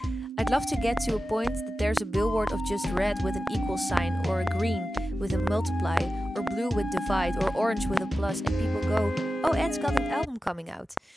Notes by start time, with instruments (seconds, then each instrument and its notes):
0.04 marimba C4, kick, closed hi-hat
0.39 marimba D4, flute G5, kick, closed hi-hat
0.74 analog synth bass F1, marimba C4, flute F5, kick, closed hi-hat
0.92 analog synth bass F1
1.09 flute D#5, snare, closed hi-hat
1.44 analog synth bass F1, marimba C4, closed hi-hat
1.79 analog synth bass D2, marimba D#4, closed hi-hat
2.14 analog synth bass F1, marimba D#4, flute C6, kick, closed hi-hat
2.42 flute C6
2.49 marimba C4, flute A#5, closed hi-hat
2.83 analog synth bass F1, tine electric piano G3 G#3 C4 D#4, flute G#5, snare, closed hi-hat
3.19 marimba C4, kick, closed hi-hat
3.53 tine electric piano G3 G#3 C4 D#4, marimba D4, flute G5, kick, snare, closed hi-hat
3.90 analog synth bass F2, marimba C4, flute G#5, kick, closed hi-hat
4.24 flute F5, snare, closed hi-hat
4.40 tine electric piano G#3 C4 D#4 G4
4.60 marimba C4, closed hi-hat
4.94 analog synth bass F1, marimba D#4, closed hi-hat
5.11 tine electric piano G#3 C4 D#4 G4
5.30 analog synth bass F2, marimba D#4, flute C5, kick, closed hi-hat
5.58 flute A#5
5.65 marimba C4, flute G#5, closed hi-hat
5.99 analog synth bass G#1, tine electric piano G#3 C4 D#4 G4, flute G5, snare, closed hi-hat
6.36 marimba C4, flute F5, closed hi-hat
6.70 tine electric piano G3 G#3 C4 D#4, marimba D4, flute G#5, kick, closed hi-hat
7.06 analog synth bass F1, marimba C4, closed hi-hat
7.24 analog synth bass F1
7.41 snare, closed hi-hat
7.59 tine electric piano G3 G#3 C4 D#4
7.77 analog synth bass F1, marimba C4, closed hi-hat
7.93 snare
8.11 analog synth bass D2, marimba D#4, snare, closed hi-hat
8.29 tine electric piano G#3 C4 D#4 G4, snare
8.47 analog synth bass F2, marimba D#4, alto saxophone G#4, flute C5, kick, closed hi-hat, crash
8.63 tine electric piano G#3 C4 D#4 G5
8.82 analog synth bass F2, marimba C4, snare, closed hi-hat
9.17 marimba C4, snare, closed hi-hat
9.51 tine electric piano G#3 C4 D#4 G5, marimba D4, kick, closed hi-hat
9.55 flute D#5
9.60 flute F5
9.70 flute D#5
9.84 marimba D4, flute G5, kick, snare, closed hi-hat
9.90 flute F5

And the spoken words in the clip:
I'd love to get to a point that there's a billboard of just red with an equal sign, or a green with a multiply, or blue with divide, or orange with a plus, and people go, oh, Ed's got an album coming out.